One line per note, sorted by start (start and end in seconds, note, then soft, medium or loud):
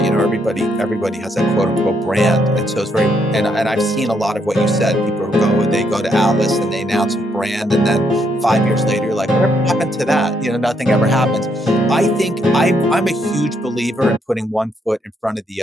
0.00 0.20 C#3 medium
0.00 0.20 F3 medium
0.00 0.20 G#3 medium
0.00 0.20 A#3 medium
0.00 0.18 F4 medium
0.00 0.19 G#4 medium
0.19 0.58 G#3 soft
0.19 0.57 A#3 soft
0.19 0.59 F4 medium
0.19 0.59 G#4 soft
0.58 1.38 G#3 medium
0.58 1.37 A#3 medium
0.58 1.38 F4 medium
0.58 1.38 G#4 medium
1.37 1.77 C#3 medium
1.37 1.78 F3 medium
1.37 1.77 G#3 medium
1.37 1.78 A#3 medium
1.37 1.75 F4 medium
1.37 1.77 G#4 medium
1.76 2.16 G#3 soft
1.76 2.17 A#3 soft
1.76 2.17 F4 medium
1.76 2.17 G#4 soft
2.16 2.56 C3 medium
2.16 2.57 D#3 medium
2.16 2.57 F#3 medium
2.16 2.56 G#3 medium
2.16 2.56 G#4 medium
2.16 2.54 C5 medium
2.55 2.95 D#3 soft
2.55 2.96 G#3 soft
2.55 2.96 G#4 soft
2.55 2.96 C5 medium
2.95 3.35 C3 medium
2.95 3.36 D#3 medium
2.95 3.36 F#3 medium
2.95 3.36 G#3 medium
2.95 3.35 G#4 medium
2.95 3.34 C5 medium
3.35 3.73 D#3 soft
3.35 3.74 G#3 medium
3.35 3.75 G#4 soft
3.35 3.75 C5 medium
3.74 4.54 D#3 medium
3.74 4.55 G#3 medium
3.74 4.56 G#4 medium
3.74 4.55 C5 medium
4.54 4.94 C3 medium
4.54 4.94 D#3 medium
4.54 4.94 F#3 medium
4.54 4.94 G#3 medium
4.54 4.93 G#4 medium
4.54 4.92 C5 medium
4.93 5.33 D#3 soft
4.93 5.33 G#3 soft
4.93 5.33 G#4 medium
4.93 5.33 C5 soft
5.32 5.73 C#3 medium
5.32 5.73 F3 medium
5.32 5.73 G#3 medium
5.32 5.73 A#3 medium
5.32 5.71 F4 medium
5.32 5.72 G#4 medium
5.72 6.11 G#3 medium
5.72 6.11 A#3 soft
5.72 6.12 F4 medium
5.72 6.12 G#4 soft
6.11 6.52 C#3 medium
6.11 6.52 F3 medium
6.11 6.52 G#3 medium
6.11 6.52 A#3 medium
6.11 6.49 F4 medium
6.11 6.51 G#4 medium
6.51 6.91 G#3 soft
6.51 6.90 A#3 soft
6.51 6.91 F4 medium
6.51 6.91 G#4 medium
6.91 7.70 G#3 medium
6.91 7.70 A#3 medium
6.91 7.71 F4 medium
6.91 7.71 G#4 medium
7.70 8.10 C#3 medium
7.70 8.10 F3 medium
7.70 8.10 G#3 medium
7.70 8.11 A#3 medium
7.70 8.09 F4 medium
7.70 8.10 G#4 medium
8.10 8.49 G#3 medium
8.10 8.50 A#3 soft
8.10 8.50 F4 medium
8.10 8.50 G#4 medium
8.49 8.89 C3 medium
8.49 8.89 D#3 medium
8.49 8.89 F#3 medium
8.49 8.89 G#3 medium
8.49 8.88 C4 medium
8.49 8.87 C5 medium
8.88 9.27 D#3 soft
8.88 9.28 G#3 soft
8.88 9.29 C4 medium
8.88 9.28 C5 medium
9.28 9.68 C3 medium
9.28 9.68 D#3 medium
9.28 9.68 F#3 medium
9.28 9.68 G#3 medium
9.28 9.67 C4 medium
9.28 9.66 C5 medium
9.67 10.05 D#3 soft
9.67 10.07 G#3 soft
9.67 10.07 C4 soft
9.67 10.07 C5 medium
10.06 10.85 D#3 medium
10.06 10.86 G#3 medium
10.06 10.86 C4 medium
10.06 10.86 C5 medium
10.85 11.26 C3 medium
10.85 11.26 D#3 medium
10.85 11.26 F#3 medium
10.85 11.26 G#3 medium
10.85 11.25 C4 medium
10.85 11.24 C5 medium
11.25 11.66 D#3 soft
11.25 11.66 G#3 soft
11.25 11.66 C4 soft
11.25 11.65 C5 medium
11.66 12.05 C#3 medium
11.66 12.05 F3 medium
11.66 12.05 G#3 medium
11.66 12.06 A#3 medium
11.66 12.02 F4 loud
11.66 12.03 G#4 medium
12.03 12.44 G#3 soft
12.03 12.43 A#3 soft
12.03 12.44 F4 medium
12.03 12.44 G#4 soft
12.43 12.83 C#3 medium
12.43 12.84 F3 medium
12.43 12.84 G#3 medium
12.43 12.84 A#3 medium
12.43 12.82 F4 medium
12.43 12.83 G#4 medium
12.83 13.22 G#3 soft
12.83 13.21 A#3 soft
12.83 13.23 F4 medium
12.83 13.23 G#4 soft
13.22 14.02 G#3 medium
13.22 14.01 A#3 medium
13.22 14.01 F4 medium
13.22 14.02 G#4 medium
14.01 14.18 C#3 medium
14.01 14.18 F3 medium
14.01 14.18 G#3 medium
14.01 14.18 A#3 medium
14.01 14.18 F4 medium
14.01 14.18 G#4 medium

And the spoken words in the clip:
You know, everybody everybody has that quote unquote brand, and so it's very and and I've seen a lot of what you said. People go they go to ALIS and they announce a brand, and then five years later, you're like, whatever happened to that? You know, nothing ever happens. I think I'm I'm a huge believer in putting one foot in front of the